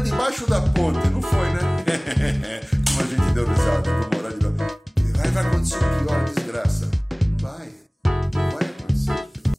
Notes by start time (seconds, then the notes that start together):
Already playing: C#2
0.10 E4 F#4 G#4 A4 E5, closed hi-hat
0.20 closed hi-hat
0.38 muted fingered electric bass stroke, closed hi-hat
0.48 C#2, kick, closed hi-hat
0.66 kick, closed hi-hat
0.76 E2, snare, closed hi-hat
0.94 E4 F#4 G#4 A4 E5, closed hi-hat
1.04 F#2, kick, closed hi-hat
1.22 E4 F#4 G#4 A4 E5, closed hi-hat
1.32 F#1 E4 F#4 G#4 A4 E5, kick, closed hi-hat
1.50 closed hi-hat
1.60 F#1 E4 F#4 G#4 A4 E5, closed hi-hat
1.78 closed hi-hat
1.88 snare, closed hi-hat
2.06 muted fingered electric bass stroke, closed hi-hat
2.16 C#2, kick, closed hi-hat
2.34 closed hi-hat
2.44 closed hi-hat
2.62 muted fingered electric bass stroke, closed hi-hat
2.72 C#2, kick, closed hi-hat
2.90 closed hi-hat
3.00 snare, closed hi-hat
3.18 F#2 E4 F#4 G#4 A4 E5, kick, closed hi-hat
3.28 F#1, kick, closed hi-hat
3.46 F1 E4 F#4 G#4 A4 E5, closed hi-hat
3.56 E1 D#4 E4 B4 C#5 D#5, kick, closed hi-hat
3.74 closed hi-hat
3.84 E1 D#4 E4 B4 C#5 D#5, closed hi-hat
4.02 closed hi-hat
4.12 snare, closed hi-hat
4.30 muted fingered electric bass stroke, closed hi-hat
4.41 G#1, kick, closed hi-hat
4.58 D#4 E4 B4 C#5 D#5, closed hi-hat
4.69 closed hi-hat
4.86 muted fingered electric bass stroke, closed hi-hat
4.97 G#1, kick, closed hi-hat
5.15 kick, closed hi-hat
5.24 B1, snare, closed hi-hat
5.42 D#4 E4 B4 C#5 D#5, closed hi-hat
5.53 E2, kick, closed hi-hat
5.70 D#4 E4 B4 C#5 D#5, closed hi-hat
5.81 E1 D#4 E4 B4 C#5 D#5, kick, closed hi-hat
5.98 closed hi-hat
6.09 E1 D#4 E4 B4 C#5 D#5, closed hi-hat
6.27 closed hi-hat
6.37 snare, closed hi-hat
6.55 muted fingered electric bass stroke, closed hi-hat
6.65 G#1, kick, closed hi-hat
6.83 closed hi-hat
6.93 kick, closed hi-hat
7.11 muted fingered electric bass stroke, snare, closed hi-hat
7.21 G#1, kick, closed hi-hat
7.39 closed hi-hat
8.05 F#1 E4 F#4 G#4 A4 E5, kick, closed hi-hat
8.23 closed hi-hat
8.33 F#1 E4 F#4 G#4 A4 E5, closed hi-hat
8.51 closed hi-hat
8.61 snare, closed hi-hat
8.79 muted fingered electric bass stroke, closed hi-hat
8.89 C#2, kick, closed hi-hat
9.07 E4 F#4 G#4 A4 E5, closed hi-hat
9.17 closed hi-hat
9.35 muted fingered electric bass stroke, closed hi-hat
9.45 C#2, kick, closed hi-hat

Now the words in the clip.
debaixo da ponte. Não foi, né? Como a gente deu risada, vou morar debaixo. Vai, vai acontecer o pior, a desgraça. Não vai. Não vai acontecer o